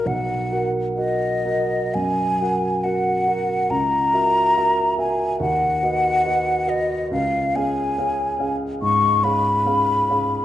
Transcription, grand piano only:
\new Staff \with { instrumentName = "Grand piano" } { \time 4/4 \key b \lydian \tempo 4 = 70 b,,8 <fis' ais' fis''>8 <fis' ais' fis''>8 <fis' ais' fis''>8 fis,8 <fis' ais' fis''>8 <fis' ais' fis''>8 <fis' ais' fis''>8 | cis,8 <fis' ais' e''>8 <fis' ais' e''>8 <fis' ais' e''>8 dis,8 <fis' b' dis''>8 <fis' b' dis''>8 <fis' b' dis''>8 | cis,8 <cis' gis' eis''>8 <cis' gis' eis''>8 <cis' gis' eis''>8 gis,8 <cis' gis' eis''>8 <cis' gis' eis''>8 <cis' gis' eis''>8 | }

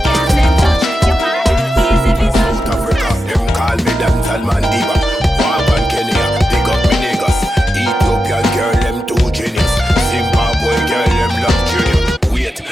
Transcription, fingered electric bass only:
\new Staff \with { instrumentName = "Fingered electric bass" } { \clef bass \time 4/4 \key c \major \tempo 4 = 79 c,8 e,8 r4 c16 r16 c16 c,8 r8. | g,16 r16 e,8 bes,,8. g,8 r8 c,16 r16 c,8 r16 | g,,8 b,,8 r4 g,16 r16 g,16 g,,8 r8. | d,16 r16 b,,8 f,,8. d,8 r16 f,8 e,8 d,8 | }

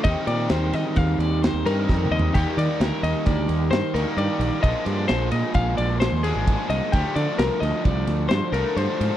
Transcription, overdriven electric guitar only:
\new Staff \with { instrumentName = "Overdriven electric guitar" } { \clef bass \time 5/4 \key c \minor \tempo 4 = 131 <ees g c' ees'>2.~ <ees g c' ees'>8 <ees g c' ees'>4. | <ees g bes ees'>2.~ <ees g bes ees'>8 <ees g bes ees'>4. | <bes, f aes d'>2.~ <bes, f aes d'>8 <bes, f aes d'>4. | <d f a d'>2.~ <d f a d'>8 <d f a d'>4. | }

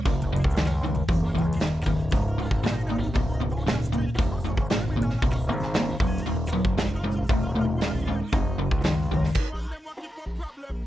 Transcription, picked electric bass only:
\new Staff \with { instrumentName = "Picked electric bass" } { \clef bass \time 4/4 \key ges \major \tempo 4 = 116 ges,,8. des,4~ des,16 ges,,8 des,8 ees,,8 des,,8 | des,,8. aes,,4~ aes,,16 des,,2 | f,,8. aes,,4~ aes,,16 des,,8 aes,,4 ees,,8 | ees,,8. ges,,4~ ges,,16 ees,,2 |
ges,,8. des,4~ des,16 r2 | }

